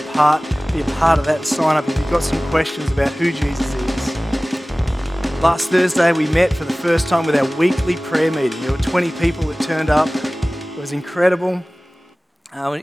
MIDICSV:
0, 0, Header, 1, 4, 480
1, 0, Start_track
1, 0, Key_signature, 3, "minor"
1, 0, Tempo, 363636
1, 677, Time_signature, 4, 2, 24, 8
1, 16047, End_track
2, 0, Start_track
2, 0, Title_t, "Ambient pad"
2, 0, Program_c, 0, 92
2, 676, Note_on_c, 0, 57, 86
2, 676, Note_on_c, 0, 66, 80
2, 677, Note_on_c, 0, 61, 78
2, 678, Note_on_c, 0, 68, 94
2, 679, Note_on_c, 0, 64, 78
2, 1850, Note_off_c, 0, 57, 0
2, 1850, Note_off_c, 0, 61, 0
2, 1850, Note_off_c, 0, 66, 0
2, 1851, Note_off_c, 0, 64, 0
2, 1851, Note_off_c, 0, 68, 0
2, 2590, Note_on_c, 0, 61, 90
2, 2591, Note_on_c, 0, 57, 102
2, 2591, Note_on_c, 0, 64, 90
2, 2594, Note_on_c, 0, 66, 92
2, 2594, Note_on_c, 0, 68, 109
2, 3766, Note_off_c, 0, 61, 0
2, 3767, Note_off_c, 0, 57, 0
2, 3767, Note_off_c, 0, 64, 0
2, 3768, Note_off_c, 0, 66, 0
2, 3769, Note_off_c, 0, 68, 0
2, 4513, Note_on_c, 0, 61, 81
2, 4513, Note_on_c, 0, 64, 79
2, 4513, Note_on_c, 0, 66, 79
2, 4514, Note_on_c, 0, 57, 87
2, 4514, Note_on_c, 0, 68, 98
2, 5688, Note_off_c, 0, 61, 0
2, 5688, Note_off_c, 0, 64, 0
2, 5688, Note_off_c, 0, 66, 0
2, 5689, Note_off_c, 0, 57, 0
2, 5689, Note_off_c, 0, 68, 0
2, 6439, Note_on_c, 0, 57, 103
2, 6439, Note_on_c, 0, 66, 90
2, 6440, Note_on_c, 0, 61, 91
2, 6440, Note_on_c, 0, 68, 112
2, 6441, Note_on_c, 0, 64, 90
2, 7611, Note_off_c, 0, 57, 0
2, 7611, Note_off_c, 0, 66, 0
2, 7612, Note_off_c, 0, 61, 0
2, 7612, Note_off_c, 0, 64, 0
2, 7612, Note_off_c, 0, 68, 0
2, 8361, Note_on_c, 0, 64, 79
2, 8362, Note_on_c, 0, 61, 80
2, 8364, Note_on_c, 0, 57, 85
2, 8364, Note_on_c, 0, 66, 83
2, 8364, Note_on_c, 0, 68, 94
2, 9532, Note_off_c, 0, 64, 0
2, 9533, Note_off_c, 0, 57, 0
2, 9533, Note_off_c, 0, 61, 0
2, 9533, Note_off_c, 0, 66, 0
2, 9533, Note_off_c, 0, 68, 0
2, 10271, Note_on_c, 0, 68, 109
2, 10272, Note_on_c, 0, 57, 98
2, 10273, Note_on_c, 0, 61, 94
2, 10273, Note_on_c, 0, 64, 89
2, 10276, Note_on_c, 0, 66, 90
2, 11447, Note_off_c, 0, 68, 0
2, 11448, Note_off_c, 0, 57, 0
2, 11448, Note_off_c, 0, 61, 0
2, 11448, Note_off_c, 0, 64, 0
2, 11449, Note_off_c, 0, 66, 0
2, 12201, Note_on_c, 0, 64, 82
2, 12203, Note_on_c, 0, 57, 87
2, 12203, Note_on_c, 0, 68, 97
2, 12204, Note_on_c, 0, 61, 80
2, 12204, Note_on_c, 0, 66, 80
2, 13372, Note_off_c, 0, 64, 0
2, 13373, Note_off_c, 0, 57, 0
2, 13373, Note_off_c, 0, 61, 0
2, 13373, Note_off_c, 0, 68, 0
2, 13374, Note_off_c, 0, 66, 0
2, 16047, End_track
3, 0, Start_track
3, 0, Title_t, "Detuned saw bass"
3, 0, Program_c, 1, 39
3, 674, Note_on_c, 1, 30, 100
3, 1377, Note_off_c, 1, 30, 0
3, 1401, Note_on_c, 1, 37, 84
3, 1514, Note_off_c, 1, 37, 0
3, 2589, Note_on_c, 1, 30, 100
3, 3295, Note_off_c, 1, 30, 0
3, 3317, Note_on_c, 1, 37, 83
3, 3432, Note_off_c, 1, 37, 0
3, 4516, Note_on_c, 1, 30, 100
3, 5218, Note_off_c, 1, 30, 0
3, 5238, Note_on_c, 1, 37, 84
3, 5353, Note_off_c, 1, 37, 0
3, 5476, Note_on_c, 1, 33, 100
3, 5715, Note_on_c, 1, 30, 98
3, 5735, Note_off_c, 1, 33, 0
3, 5831, Note_off_c, 1, 30, 0
3, 6194, Note_on_c, 1, 28, 88
3, 6413, Note_off_c, 1, 28, 0
3, 6435, Note_on_c, 1, 30, 101
3, 7138, Note_off_c, 1, 30, 0
3, 7160, Note_on_c, 1, 37, 87
3, 7274, Note_off_c, 1, 37, 0
3, 16047, End_track
4, 0, Start_track
4, 0, Title_t, "Drums"
4, 68, Note_on_c, 9, 38, 37
4, 186, Note_on_c, 9, 51, 80
4, 196, Note_off_c, 9, 38, 0
4, 196, Note_on_c, 9, 38, 94
4, 318, Note_off_c, 9, 51, 0
4, 328, Note_off_c, 9, 38, 0
4, 427, Note_on_c, 9, 51, 77
4, 559, Note_off_c, 9, 51, 0
4, 565, Note_on_c, 9, 38, 38
4, 673, Note_on_c, 9, 36, 114
4, 678, Note_on_c, 9, 51, 86
4, 697, Note_off_c, 9, 38, 0
4, 799, Note_off_c, 9, 51, 0
4, 799, Note_on_c, 9, 51, 45
4, 805, Note_off_c, 9, 36, 0
4, 908, Note_off_c, 9, 51, 0
4, 908, Note_on_c, 9, 51, 74
4, 911, Note_on_c, 9, 36, 87
4, 1040, Note_off_c, 9, 51, 0
4, 1041, Note_on_c, 9, 38, 36
4, 1043, Note_off_c, 9, 36, 0
4, 1154, Note_off_c, 9, 38, 0
4, 1154, Note_on_c, 9, 38, 126
4, 1162, Note_on_c, 9, 51, 95
4, 1285, Note_off_c, 9, 38, 0
4, 1285, Note_on_c, 9, 38, 54
4, 1294, Note_off_c, 9, 51, 0
4, 1401, Note_on_c, 9, 51, 70
4, 1417, Note_off_c, 9, 38, 0
4, 1529, Note_on_c, 9, 36, 100
4, 1533, Note_off_c, 9, 51, 0
4, 1639, Note_on_c, 9, 51, 97
4, 1661, Note_off_c, 9, 36, 0
4, 1771, Note_off_c, 9, 51, 0
4, 1885, Note_on_c, 9, 51, 70
4, 1999, Note_on_c, 9, 38, 107
4, 2017, Note_off_c, 9, 51, 0
4, 2118, Note_off_c, 9, 38, 0
4, 2118, Note_on_c, 9, 38, 107
4, 2245, Note_on_c, 9, 51, 81
4, 2250, Note_off_c, 9, 38, 0
4, 2359, Note_off_c, 9, 51, 0
4, 2359, Note_on_c, 9, 51, 42
4, 2480, Note_on_c, 9, 38, 101
4, 2491, Note_off_c, 9, 51, 0
4, 2587, Note_on_c, 9, 51, 84
4, 2589, Note_on_c, 9, 36, 104
4, 2612, Note_off_c, 9, 38, 0
4, 2716, Note_on_c, 9, 38, 38
4, 2719, Note_off_c, 9, 51, 0
4, 2721, Note_off_c, 9, 36, 0
4, 2830, Note_on_c, 9, 51, 76
4, 2848, Note_off_c, 9, 38, 0
4, 2962, Note_off_c, 9, 51, 0
4, 3072, Note_on_c, 9, 38, 127
4, 3073, Note_on_c, 9, 51, 87
4, 3197, Note_off_c, 9, 38, 0
4, 3197, Note_on_c, 9, 38, 41
4, 3205, Note_off_c, 9, 51, 0
4, 3319, Note_on_c, 9, 51, 67
4, 3329, Note_off_c, 9, 38, 0
4, 3451, Note_off_c, 9, 51, 0
4, 3551, Note_on_c, 9, 51, 88
4, 3683, Note_off_c, 9, 51, 0
4, 3686, Note_on_c, 9, 38, 38
4, 3795, Note_on_c, 9, 51, 66
4, 3797, Note_on_c, 9, 36, 99
4, 3818, Note_off_c, 9, 38, 0
4, 3925, Note_off_c, 9, 36, 0
4, 3925, Note_on_c, 9, 36, 101
4, 3927, Note_off_c, 9, 51, 0
4, 4031, Note_on_c, 9, 38, 122
4, 4036, Note_on_c, 9, 51, 95
4, 4057, Note_off_c, 9, 36, 0
4, 4163, Note_off_c, 9, 38, 0
4, 4163, Note_on_c, 9, 38, 52
4, 4168, Note_off_c, 9, 51, 0
4, 4278, Note_off_c, 9, 38, 0
4, 4278, Note_on_c, 9, 38, 48
4, 4279, Note_on_c, 9, 51, 73
4, 4408, Note_off_c, 9, 38, 0
4, 4408, Note_on_c, 9, 38, 42
4, 4411, Note_off_c, 9, 51, 0
4, 4508, Note_on_c, 9, 51, 94
4, 4515, Note_on_c, 9, 36, 124
4, 4540, Note_off_c, 9, 38, 0
4, 4640, Note_off_c, 9, 51, 0
4, 4647, Note_off_c, 9, 36, 0
4, 4649, Note_on_c, 9, 51, 46
4, 4748, Note_off_c, 9, 51, 0
4, 4748, Note_on_c, 9, 51, 74
4, 4758, Note_on_c, 9, 38, 111
4, 4877, Note_off_c, 9, 38, 0
4, 4877, Note_on_c, 9, 38, 55
4, 4880, Note_off_c, 9, 51, 0
4, 4988, Note_off_c, 9, 38, 0
4, 4988, Note_on_c, 9, 38, 44
4, 5003, Note_on_c, 9, 51, 59
4, 5120, Note_off_c, 9, 38, 0
4, 5121, Note_off_c, 9, 51, 0
4, 5121, Note_on_c, 9, 51, 92
4, 5125, Note_on_c, 9, 38, 104
4, 5241, Note_off_c, 9, 38, 0
4, 5241, Note_on_c, 9, 38, 98
4, 5247, Note_off_c, 9, 51, 0
4, 5247, Note_on_c, 9, 51, 86
4, 5358, Note_off_c, 9, 51, 0
4, 5358, Note_on_c, 9, 51, 73
4, 5371, Note_off_c, 9, 38, 0
4, 5371, Note_on_c, 9, 38, 106
4, 5476, Note_off_c, 9, 51, 0
4, 5476, Note_on_c, 9, 51, 84
4, 5503, Note_off_c, 9, 38, 0
4, 5608, Note_off_c, 9, 51, 0
4, 5713, Note_on_c, 9, 38, 110
4, 5718, Note_on_c, 9, 51, 79
4, 5837, Note_off_c, 9, 51, 0
4, 5837, Note_on_c, 9, 51, 84
4, 5845, Note_off_c, 9, 38, 0
4, 5848, Note_on_c, 9, 38, 95
4, 5948, Note_off_c, 9, 51, 0
4, 5948, Note_on_c, 9, 51, 84
4, 5973, Note_off_c, 9, 38, 0
4, 5973, Note_on_c, 9, 38, 101
4, 6080, Note_off_c, 9, 51, 0
4, 6092, Note_off_c, 9, 38, 0
4, 6092, Note_on_c, 9, 38, 35
4, 6186, Note_on_c, 9, 51, 65
4, 6224, Note_off_c, 9, 38, 0
4, 6318, Note_off_c, 9, 51, 0
4, 6324, Note_on_c, 9, 36, 98
4, 6433, Note_on_c, 9, 51, 79
4, 6435, Note_off_c, 9, 36, 0
4, 6435, Note_on_c, 9, 36, 117
4, 6560, Note_on_c, 9, 38, 39
4, 6565, Note_off_c, 9, 51, 0
4, 6567, Note_off_c, 9, 36, 0
4, 6673, Note_on_c, 9, 51, 70
4, 6692, Note_off_c, 9, 38, 0
4, 6805, Note_off_c, 9, 51, 0
4, 6912, Note_on_c, 9, 51, 89
4, 6922, Note_on_c, 9, 38, 114
4, 7044, Note_off_c, 9, 51, 0
4, 7046, Note_off_c, 9, 38, 0
4, 7046, Note_on_c, 9, 38, 44
4, 7145, Note_on_c, 9, 51, 64
4, 7178, Note_off_c, 9, 38, 0
4, 7277, Note_off_c, 9, 51, 0
4, 7385, Note_on_c, 9, 51, 88
4, 7517, Note_off_c, 9, 51, 0
4, 7531, Note_on_c, 9, 38, 40
4, 7631, Note_off_c, 9, 38, 0
4, 7631, Note_on_c, 9, 38, 107
4, 7634, Note_on_c, 9, 51, 79
4, 7763, Note_off_c, 9, 38, 0
4, 7764, Note_on_c, 9, 38, 39
4, 7766, Note_off_c, 9, 51, 0
4, 7864, Note_off_c, 9, 38, 0
4, 7864, Note_on_c, 9, 38, 104
4, 7881, Note_on_c, 9, 51, 85
4, 7996, Note_off_c, 9, 38, 0
4, 8013, Note_off_c, 9, 51, 0
4, 8117, Note_on_c, 9, 51, 82
4, 8240, Note_on_c, 9, 38, 41
4, 8249, Note_off_c, 9, 51, 0
4, 8354, Note_on_c, 9, 51, 94
4, 8356, Note_on_c, 9, 36, 108
4, 8372, Note_off_c, 9, 38, 0
4, 8484, Note_off_c, 9, 51, 0
4, 8484, Note_on_c, 9, 51, 45
4, 8488, Note_off_c, 9, 36, 0
4, 8590, Note_off_c, 9, 51, 0
4, 8590, Note_on_c, 9, 51, 68
4, 8592, Note_on_c, 9, 36, 98
4, 8718, Note_on_c, 9, 38, 35
4, 8722, Note_off_c, 9, 51, 0
4, 8724, Note_off_c, 9, 36, 0
4, 8836, Note_on_c, 9, 51, 82
4, 8837, Note_off_c, 9, 38, 0
4, 8837, Note_on_c, 9, 38, 106
4, 8961, Note_off_c, 9, 38, 0
4, 8961, Note_on_c, 9, 38, 54
4, 8968, Note_off_c, 9, 51, 0
4, 9076, Note_on_c, 9, 51, 74
4, 9093, Note_off_c, 9, 38, 0
4, 9208, Note_off_c, 9, 51, 0
4, 9208, Note_on_c, 9, 36, 86
4, 9314, Note_on_c, 9, 51, 85
4, 9340, Note_off_c, 9, 36, 0
4, 9446, Note_off_c, 9, 51, 0
4, 9558, Note_on_c, 9, 51, 74
4, 9690, Note_off_c, 9, 51, 0
4, 9690, Note_on_c, 9, 38, 115
4, 9795, Note_off_c, 9, 38, 0
4, 9795, Note_on_c, 9, 38, 113
4, 9920, Note_on_c, 9, 51, 74
4, 9927, Note_off_c, 9, 38, 0
4, 10034, Note_off_c, 9, 51, 0
4, 10034, Note_on_c, 9, 51, 43
4, 10165, Note_on_c, 9, 38, 102
4, 10166, Note_off_c, 9, 51, 0
4, 10271, Note_on_c, 9, 36, 121
4, 10279, Note_on_c, 9, 51, 90
4, 10297, Note_off_c, 9, 38, 0
4, 10403, Note_off_c, 9, 36, 0
4, 10411, Note_off_c, 9, 51, 0
4, 10413, Note_on_c, 9, 38, 38
4, 10516, Note_on_c, 9, 51, 64
4, 10545, Note_off_c, 9, 38, 0
4, 10648, Note_off_c, 9, 51, 0
4, 10750, Note_on_c, 9, 51, 84
4, 10752, Note_on_c, 9, 38, 121
4, 10881, Note_off_c, 9, 38, 0
4, 10881, Note_on_c, 9, 38, 42
4, 10882, Note_off_c, 9, 51, 0
4, 11000, Note_on_c, 9, 51, 76
4, 11013, Note_off_c, 9, 38, 0
4, 11132, Note_off_c, 9, 51, 0
4, 11240, Note_on_c, 9, 51, 94
4, 11368, Note_on_c, 9, 38, 38
4, 11372, Note_off_c, 9, 51, 0
4, 11474, Note_on_c, 9, 36, 90
4, 11481, Note_on_c, 9, 51, 64
4, 11500, Note_off_c, 9, 38, 0
4, 11606, Note_off_c, 9, 36, 0
4, 11610, Note_on_c, 9, 36, 105
4, 11613, Note_off_c, 9, 51, 0
4, 11703, Note_on_c, 9, 51, 98
4, 11709, Note_on_c, 9, 38, 127
4, 11742, Note_off_c, 9, 36, 0
4, 11835, Note_off_c, 9, 51, 0
4, 11841, Note_off_c, 9, 38, 0
4, 11850, Note_on_c, 9, 38, 51
4, 11948, Note_on_c, 9, 51, 68
4, 11962, Note_off_c, 9, 38, 0
4, 11962, Note_on_c, 9, 38, 44
4, 12077, Note_off_c, 9, 38, 0
4, 12077, Note_on_c, 9, 38, 41
4, 12080, Note_off_c, 9, 51, 0
4, 12192, Note_on_c, 9, 36, 109
4, 12201, Note_on_c, 9, 51, 96
4, 12209, Note_off_c, 9, 38, 0
4, 12324, Note_off_c, 9, 36, 0
4, 12332, Note_off_c, 9, 51, 0
4, 12332, Note_on_c, 9, 51, 46
4, 12428, Note_on_c, 9, 36, 95
4, 12433, Note_off_c, 9, 51, 0
4, 12433, Note_on_c, 9, 51, 75
4, 12553, Note_on_c, 9, 38, 36
4, 12560, Note_off_c, 9, 36, 0
4, 12565, Note_off_c, 9, 51, 0
4, 12672, Note_off_c, 9, 38, 0
4, 12672, Note_on_c, 9, 38, 127
4, 12673, Note_on_c, 9, 51, 87
4, 12804, Note_off_c, 9, 38, 0
4, 12805, Note_off_c, 9, 51, 0
4, 12807, Note_on_c, 9, 38, 58
4, 12918, Note_on_c, 9, 51, 66
4, 12939, Note_off_c, 9, 38, 0
4, 13043, Note_on_c, 9, 36, 92
4, 13050, Note_off_c, 9, 51, 0
4, 13155, Note_on_c, 9, 38, 117
4, 13156, Note_on_c, 9, 51, 88
4, 13175, Note_off_c, 9, 36, 0
4, 13271, Note_off_c, 9, 38, 0
4, 13271, Note_on_c, 9, 38, 109
4, 13284, Note_off_c, 9, 51, 0
4, 13284, Note_on_c, 9, 51, 75
4, 13386, Note_off_c, 9, 51, 0
4, 13386, Note_on_c, 9, 51, 75
4, 13396, Note_off_c, 9, 38, 0
4, 13396, Note_on_c, 9, 38, 106
4, 13513, Note_off_c, 9, 38, 0
4, 13513, Note_on_c, 9, 38, 117
4, 13518, Note_off_c, 9, 51, 0
4, 13523, Note_on_c, 9, 51, 83
4, 13630, Note_off_c, 9, 51, 0
4, 13630, Note_on_c, 9, 51, 63
4, 13645, Note_off_c, 9, 38, 0
4, 13758, Note_off_c, 9, 51, 0
4, 13758, Note_on_c, 9, 51, 71
4, 13765, Note_on_c, 9, 36, 89
4, 13880, Note_on_c, 9, 38, 38
4, 13890, Note_off_c, 9, 51, 0
4, 13897, Note_off_c, 9, 36, 0
4, 14003, Note_on_c, 9, 51, 58
4, 14012, Note_off_c, 9, 38, 0
4, 14135, Note_off_c, 9, 51, 0
4, 16047, End_track
0, 0, End_of_file